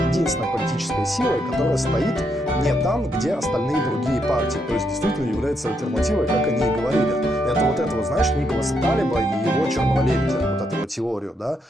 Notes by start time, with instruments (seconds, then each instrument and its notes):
Already playing: steel-string acoustic guitar C3 E3 G3 C4 E4, resonator guitar played with a steel bar G4 E5
0.12 steel-string acoustic guitar C4 E4
0.26 upright bass G1, steel-string acoustic guitar G2, resonator guitar played with a steel bar C5 F#5
0.43 resonator guitar played with a steel bar B4 G5
0.57 steel-string acoustic guitar E3 G3 C4 E4, mandolin C4 E4 C5 G5, resonator guitar played with a steel bar C5 A5
0.89 upright bass G1, steel-string acoustic guitar G2, resonator guitar played with a steel bar B4 G5
1.20 steel-string acoustic guitar D3 G3 B3 G4, mandolin B3 G4 D5 G5, resonator guitar played with a steel bar B4 F#5
1.38 steel-string acoustic guitar B3 G4
1.52 upright bass C2, steel-string acoustic guitar C3, resonator guitar played with a steel bar G4 E5
1.83 steel-string acoustic guitar E3 G3 C4, mandolin C4 E4 C5 G5, resonator guitar played with a steel bar E4 C5
1.87 steel-string acoustic guitar E4
2.00 resonator guitar played with a steel bar G4 E5
2.15 upright bass D2, steel-string acoustic guitar D3, resonator guitar played with a steel bar F#4 D5
2.46 upright bass C2, steel-string acoustic guitar D3 A3 D4, mandolin A3 F#4 D5 F#5, resonator guitar played with a steel bar A4 F#5
2.51 steel-string acoustic guitar F#4
2.64 steel-string acoustic guitar D4 F#4, resonator guitar played with a steel bar D5 A5
2.81 upright bass B1, steel-string acoustic guitar A2
3.12 upright bass A1, steel-string acoustic guitar D3 A3 D4 F#4, mandolin A3 F#4 D5 F#5
3.29 steel-string acoustic guitar D4 F#4
3.43 upright bass G1, steel-string acoustic guitar G2, resonator guitar played with a steel bar B4 G5
3.74 steel-string acoustic guitar D3 G3 B3 G4, mandolin B3 G4 D5 G5, resonator guitar played with a steel bar B4 F#5
3.91 steel-string acoustic guitar B3 G4
4.06 upright bass D2, steel-string acoustic guitar D3, resonator guitar played with a steel bar G4 E5
4.22 resonator guitar played with a steel bar F#4 D5
4.38 steel-string acoustic guitar D3 G3 B3 G4, mandolin B3 G4 D5 G5
4.51 resonator guitar played with a steel bar D4 E4 B4 C5, steel-string acoustic guitar G4
4.57 steel-string acoustic guitar B3
4.68 upright bass G1, steel-string acoustic guitar G2, resonator guitar played with a steel bar D4 B4
5.01 steel-string acoustic guitar D3 G3 B3 G4, mandolin B3 G4 D5 A5
5.17 steel-string acoustic guitar B3 G4
5.33 upright bass D2, steel-string acoustic guitar D3
5.64 steel-string acoustic guitar D3 G3 B3 G4, mandolin B3 G4 D5 A5
5.80 steel-string acoustic guitar B3 G4
5.96 upright bass D2, steel-string acoustic guitar D3, resonator guitar played with a steel bar F#4 D5
6.27 steel-string acoustic guitar D3 A3 D4 F#4, mandolin A3 F#4 D5 F#5, resonator guitar played with a steel bar D5 A5
6.59 upright bass A1, steel-string acoustic guitar A2, resonator guitar played with a steel bar A4 F#5
6.78 resonator guitar played with a steel bar G4 E5
6.90 steel-string acoustic guitar D3 A3 D4 F#4, mandolin A3 F#4 D5 F#5, resonator guitar played with a steel bar F#4 D5
7.07 steel-string acoustic guitar D4 F#4
7.22 upright bass D2, steel-string acoustic guitar D3, resonator guitar played with a steel bar F#4 D5
7.54 steel-string acoustic guitar D3 A3 D4 F#4, mandolin A3 F#4 D5 F#5, resonator guitar played with a steel bar A4 E5
7.71 steel-string acoustic guitar D4 F#4
7.86 upright bass E2, steel-string acoustic guitar A2, resonator guitar played with a steel bar F#4 D5
8.17 upright bass D2, steel-string acoustic guitar D3 A3 D4 F#4, mandolin A3 F#4 D5 F#5
8.49 upright bass C2, steel-string acoustic guitar C3, resonator guitar played with a steel bar G4 E5
8.75 resonator guitar played with a steel bar A4 F#5
8.81 steel-string acoustic guitar E3 G3 C4 E4, mandolin C4 E4 C5 G5, resonator guitar played with a steel bar C5 G5
8.98 steel-string acoustic guitar C4 E4
9.13 steel-string acoustic guitar G2, upright bass G2, resonator guitar played with a steel bar C5 G5
9.32 resonator guitar played with a steel bar G4 E5
9.44 steel-string acoustic guitar E3 G3 C4 E4, mandolin C4 E4 C5 G5, resonator guitar played with a steel bar C5 G5
9.61 steel-string acoustic guitar C4 E4, resonator guitar played with a steel bar A5
9.65 resonator guitar played with a steel bar C5
9.77 upright bass C2, steel-string acoustic guitar C3, resonator guitar played with a steel bar C5 G5
9.96 resonator guitar played with a steel bar A4 F#5
10.07 steel-string acoustic guitar E3 G3 C4 E4, mandolin C4 E4 C5 G5, resonator guitar played with a steel bar E5
10.13 resonator guitar played with a steel bar G4
10.25 steel-string acoustic guitar C4 E4, resonator guitar played with a steel bar D5
10.29 resonator guitar played with a steel bar F#4
10.40 steel-string acoustic guitar G2, upright bass G2, resonator guitar played with a steel bar G4 E5
10.71 steel-string acoustic guitar E3 G3 C4 E4, mandolin C4 E4 C5 G5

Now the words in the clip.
единственной политической силой, которая стоит не там, где остальные другие партии. То есть, действительно является альтернативой, как они и говорили. Это вот этого, знаешь, Николаса Талиба и его «Черного лебедя», вот эту его теорию, да,